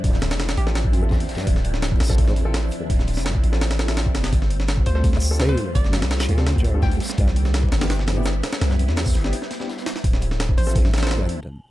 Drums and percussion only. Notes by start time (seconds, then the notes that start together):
0.04 kick, closed hi-hat, open hi-hat
0.13 snare, closed hi-hat
0.21 snare, closed hi-hat, open hi-hat
0.31 snare, open hi-hat
0.40 snare, closed hi-hat, open hi-hat
0.49 snare, open hi-hat
0.57 closed hi-hat, open hi-hat
0.67 snare
0.75 snare, closed hi-hat, open hi-hat
0.85 kick
0.93 closed hi-hat, open hi-hat
1.11 kick, snare, open hi-hat
1.20 open hi-hat
1.29 snare, closed hi-hat, open hi-hat
1.34 snare, closed hi-hat
1.38 snare, closed hi-hat
1.47 kick, closed hi-hat, open hi-hat
1.56 snare
1.64 closed hi-hat, open hi-hat
1.74 snare
1.82 snare, closed hi-hat, open hi-hat
1.92 kick
2.00 snare, closed hi-hat, open hi-hat
2.10 kick, snare
2.18 kick, closed hi-hat, open hi-hat
2.28 snare
2.36 closed hi-hat, open hi-hat
2.54 snare, closed hi-hat, open hi-hat
2.71 closed hi-hat, open hi-hat
2.90 kick, closed hi-hat, open hi-hat
2.99 snare, closed hi-hat
3.07 closed hi-hat, open hi-hat
3.17 snare
3.25 snare, closed hi-hat, open hi-hat
3.35 kick, snare
3.44 open hi-hat
3.53 snare
3.61 snare, closed hi-hat, open hi-hat
3.71 snare, open hi-hat
3.79 snare, closed hi-hat, open hi-hat
3.88 snare, open hi-hat
3.97 snare, closed hi-hat, open hi-hat
4.06 kick
4.15 snare, closed hi-hat, open hi-hat
4.24 snare, open hi-hat
4.33 kick, closed hi-hat, open hi-hat
4.42 snare
4.50 closed hi-hat, open hi-hat
4.60 snare
4.68 snare, closed hi-hat, open hi-hat
4.78 kick
4.86 closed hi-hat, open hi-hat
4.95 snare
5.04 kick, closed hi-hat, open hi-hat
5.13 snare
5.21 closed hi-hat, open hi-hat
5.39 snare, closed hi-hat, open hi-hat
5.57 closed hi-hat, open hi-hat
5.75 kick, closed hi-hat, open hi-hat
5.84 snare, closed hi-hat
5.93 snare, closed hi-hat, open hi-hat
6.02 snare, open hi-hat
6.11 snare, closed hi-hat, open hi-hat
6.20 snare, open hi-hat
6.29 closed hi-hat, open hi-hat
6.38 snare
6.46 snare, closed hi-hat, open hi-hat
6.56 kick
6.64 closed hi-hat, open hi-hat
6.82 kick, snare, open hi-hat
6.92 open hi-hat
7.00 snare, closed hi-hat, open hi-hat
7.05 snare, closed hi-hat
7.09 snare, closed hi-hat
7.17 kick, closed hi-hat, open hi-hat
7.28 snare
7.36 closed hi-hat, open hi-hat
7.45 snare
7.54 snare, closed hi-hat, open hi-hat
7.63 kick
7.72 snare, closed hi-hat, open hi-hat
7.81 snare, open hi-hat
7.90 snare, closed hi-hat, open hi-hat
7.99 snare
8.07 snare, closed hi-hat, open hi-hat
8.25 snare, closed hi-hat, open hi-hat
8.43 snare, closed hi-hat, open hi-hat
8.53 snare, open hi-hat
8.61 snare, closed hi-hat, open hi-hat
8.70 snare, closed hi-hat
8.79 closed hi-hat, open hi-hat
8.89 snare
8.96 snare, closed hi-hat, open hi-hat
9.06 kick, snare
9.15 snare, closed hi-hat, open hi-hat
9.24 snare
9.33 closed hi-hat, open hi-hat
9.42 snare
9.51 snare, closed hi-hat, open hi-hat
9.60 snare
9.69 snare, closed hi-hat
9.77 snare, closed hi-hat
9.86 snare, open hi-hat
9.96 snare
10.04 kick, closed hi-hat, open hi-hat
10.13 snare
10.21 closed hi-hat, open hi-hat
10.31 snare
10.40 snare, closed hi-hat, open hi-hat
10.49 kick
10.57 closed hi-hat, open hi-hat
10.67 snare
10.75 kick, closed hi-hat, open hi-hat
10.85 snare
10.93 snare, closed hi-hat, open hi-hat
10.98 snare, open hi-hat
11.03 snare, open hi-hat
11.07 snare, closed hi-hat, open hi-hat
11.11 snare, open hi-hat
11.29 closed hi-hat, open hi-hat